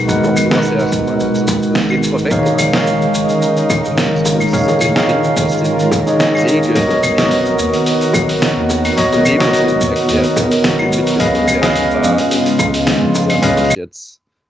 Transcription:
Already playing: analog synth pad B2 G#3 F#4, tine electric piano G#3 D#4 A#4 B4 F#5
0.08 sub bass G#1, tine electric piano G#3 D#4 A#4 B4 F#5, kick, shaker
0.24 high bongo, shaker
0.36 kick, claves, shaker
0.50 tine electric piano G#3 D#4 A#4 B4 F#5, snare, shaker
0.64 shaker
0.79 shaker
0.92 sub bass C#2, kick, shaker
1.07 shaker
1.20 sub bass B1, shaker
1.35 shaker
1.47 kick, high bongo, shaker
1.62 shaker
1.75 sub bass G#1, snare, shaker
1.90 claves
2.03 shaker
2.18 shaker
2.30 sub bass D#1, analog synth pad C#3 D#4 A#4, tine electric piano D#3 D#4 G#4 C#5 F5, kick, shaker
2.46 high bongo, shaker
2.59 kick, claves, shaker
2.72 tine electric piano D#3 D#4 G#4 C#5 F5, snare, shaker
2.87 shaker
3.01 shaker
3.14 sub bass G#1, shaker
3.29 shaker
3.42 shaker
3.57 shaker
3.70 sub bass D#1, kick, high bongo, claves, shaker
3.85 shaker
3.98 snare, shaker
4.13 sub bass G#1
4.25 high bongo, shaker
4.40 claves, shaker
4.52 sub bass D#1, tine electric piano D#3 D#4 G#4 C#5 F5, analog synth pad F4, kick, shaker
4.68 high bongo, shaker
4.81 kick, claves, shaker
4.94 tine electric piano D#3 D#4 G#4 C#5 F5, snare, shaker
5.09 shaker
5.24 shaker
5.37 sub bass G#1, kick, shaker
5.51 shaker
5.64 shaker
5.79 shaker
5.91 kick, high bongo, shaker
6.06 tine electric piano D#3 D#4 G#4 C#5 D#5, shaker
6.19 tine electric piano D#3 D#4 G#4 C#5 D#5, snare, shaker
6.35 claves
6.48 sub bass D#1, shaker
6.63 shaker
6.75 sub bass B1, analog synth pad D#3 B3 F#4, tine electric piano B3 F#4 A#4 C#5 D#5, kick, open hi-hat, shaker
6.89 open hi-hat, high bongo, shaker
7.03 kick, claves, shaker
7.17 tine electric piano B3 F#4 A#4 C#5 D#5, snare, open hi-hat, shaker
7.31 open hi-hat, shaker
7.46 shaker
7.59 sub bass D#2, shaker
7.74 open hi-hat, shaker
7.86 open hi-hat, shaker
8.01 open hi-hat, shaker
8.14 sub bass B1, kick, high bongo, claves, shaker
8.29 open hi-hat, shaker
8.42 snare, open hi-hat, shaker
8.57 sub bass D#2
8.70 high bongo, shaker
8.85 open hi-hat, claves, shaker
8.97 sub bass B1, tine electric piano B3 F#4 A#4 C#5 D#5, kick, open hi-hat, shaker
9.12 open hi-hat, high bongo, shaker
9.25 kick, claves, shaker
9.39 tine electric piano B3 F#4 A#4 C#5 D#5, snare, open hi-hat, shaker
9.53 open hi-hat, shaker
9.68 shaker
9.81 sub bass D#2, kick, shaker
9.96 open hi-hat, shaker
10.09 sub bass D#2, open hi-hat, shaker
10.24 open hi-hat, shaker
10.36 kick, high bongo, shaker
10.51 open hi-hat, shaker
10.64 sub bass B1, snare, open hi-hat, shaker
10.79 claves
10.92 shaker
11.07 open hi-hat, shaker
11.19 sub bass C#2, analog synth pad C#3 G#3 F4, tine electric piano C#4 G#4 B4 D#5 F5, kick, open hi-hat, shaker
11.35 open hi-hat, high bongo, shaker
11.48 kick, claves, shaker
11.61 tine electric piano C#4 G#4 B4 D#5 F5, snare, open hi-hat, shaker
11.75 open hi-hat, shaker
11.91 shaker
12.03 sub bass F2, shaker
12.18 open hi-hat, shaker
12.31 open hi-hat, shaker
12.46 open hi-hat, shaker
12.59 sub bass C#2, kick, high bongo, claves, shaker
12.74 open hi-hat, shaker
12.87 snare, open hi-hat, shaker
13.01 sub bass F2
13.15 high bongo, shaker
13.30 open hi-hat, claves, shaker
13.42 sub bass C#2, tine electric piano C#4 G#4 B4 D#5 F5, analog synth pad C#4, kick, open hi-hat, shaker
13.57 open hi-hat, high bongo, shaker
13.70 kick, claves, shaker

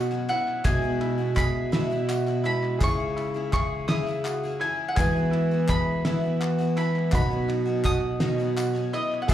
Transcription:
Already playing: felt piano B1 B2 C#4 D#4 F#4 B4 D#5, bass clarinet B2, twelve-string acoustic guitar F#3 B3 C#4, upright piano F#4, mandolin C#6
0.11 twelve-string acoustic guitar F#3 B3 C#4 F#4, clap
0.29 twelve-string acoustic guitar F#3 B3 C#4 F#4, upright piano E4, mandolin F#5, ride, tambourine
0.48 clap
0.64 felt piano B1 B2 G#3 E4 F#4 B4 E5, twelve-string acoustic guitar B2 G#3 B3 E4 F#4, bass clarinet B2, upright piano G#4, mandolin G#5, kick, clap, ride, tambourine
0.82 twelve-string acoustic guitar B3 E4 F#4
1.01 upright piano E4, clap, ride
1.18 twelve-string acoustic guitar B3 E4 F#4
1.35 twelve-string acoustic guitar G#3 B3 E4 F#4, upright piano G#4, mandolin B5, kick, clap, ride, tambourine
1.72 twelve-string acoustic guitar B2 G#3 B3 E4 F#4, bass clarinet B2, upright piano E4, snare, ride
1.90 twelve-string acoustic guitar B3 E4 F#4, tambourine
2.08 upright piano F#4, clap, ride, tambourine
2.27 twelve-string acoustic guitar B3 E4 F#4, clap, tambourine
2.44 twelve-string acoustic guitar G#3 B3 E4 F#4, upright piano E4, mandolin B5, ride, tambourine
2.63 clap
2.79 felt piano C#2 C#3 G#3 C#4 E4 C#5 E5, twelve-string acoustic guitar C#3 E3 C#4 E4 G#4, bass clarinet C#3, upright piano G#4, kick, clap, ride, tambourine
2.84 mandolin C#6
2.99 twelve-string acoustic guitar C#4 E4 G#4
3.16 upright piano E4, clap, ride, tambourine
3.34 twelve-string acoustic guitar C#4 E4 G#4
3.52 twelve-string acoustic guitar E3 C#4 E4 G#4, upright piano G#4, mandolin C#6, kick, clap, ride
3.88 twelve-string acoustic guitar C#3 E3 C#4 E4 G#4, bass clarinet C#3, upright piano E4, mandolin D#6, snare, clap, ride
4.07 twelve-string acoustic guitar C#4 E4 G#4, clap, tambourine
4.24 upright piano F#4, clap, ride, tambourine
4.43 twelve-string acoustic guitar C#4 E4 G#4, tambourine
4.60 twelve-string acoustic guitar E3 C#4 E4, upright piano E4, mandolin G#5, ride
4.65 twelve-string acoustic guitar G#4
4.88 mandolin F#5
4.95 felt piano E2 E3 G#3 E4 F#4 B4 E5, bass clarinet E3, twelve-string acoustic guitar E3 G#3 B3, upright piano G#4, mandolin G#5, kick, clap, ride, tambourine
5.00 twelve-string acoustic guitar E4 F#4
5.16 twelve-string acoustic guitar B3 E4 F#4
5.31 upright piano E4, clap, ride
5.51 twelve-string acoustic guitar B3 E4 F#4
5.68 twelve-string acoustic guitar G#3 B3 E4 F#4, upright piano G#4, mandolin B5, kick, clap, ride, tambourine
6.05 twelve-string acoustic guitar E3 G#3 B3 E4 F#4, bass clarinet E3, upright piano E4, snare, ride
6.23 twelve-string acoustic guitar B3 E4 F#4
6.40 upright piano F#4, clap, ride
6.59 twelve-string acoustic guitar B3 E4 F#4, clap, tambourine
6.77 twelve-string acoustic guitar G#3 B3 E4 F#4, upright piano E4, mandolin B5, ride, tambourine
6.96 clap
7.12 felt piano B1 B2 F#3 C#4 D#4 B4 D#5, twelve-string acoustic guitar B2 D#3 F#3 B3 C#4 F#4, bass clarinet B2, upright piano F#4, mandolin B5, kick, clap, ride, tambourine
7.30 twelve-string acoustic guitar F#3 B3 C#4 F#4
7.49 upright piano D#4, clap, ride
7.65 twelve-string acoustic guitar F#3 B3 C#4 F#4
7.84 twelve-string acoustic guitar F#3 B3 C#4 F#4, upright piano F#4, mandolin D#6, kick, clap, ride, tambourine
8.20 twelve-string acoustic guitar B2 D#3 F#3 B3 C#4 F#4, bass clarinet B2, upright piano D#4, snare, ride
8.38 twelve-string acoustic guitar F#3 B3 C#4 F#4, tambourine
8.57 upright piano F#4, clap, ride, tambourine
8.73 twelve-string acoustic guitar F#3 B3 C#4 F#4, clap, tambourine
8.93 twelve-string acoustic guitar F#3 B3 C#4 F#4, upright piano E4, mandolin D#5, ride, tambourine
9.12 clap
9.22 mandolin F#5
9.28 felt piano B1 B2 F#3 B3 E4 G#4 E5, bass clarinet B2, twelve-string acoustic guitar B2 G#3 B3 E4, upright piano G#4, kick, clap, ride, tambourine

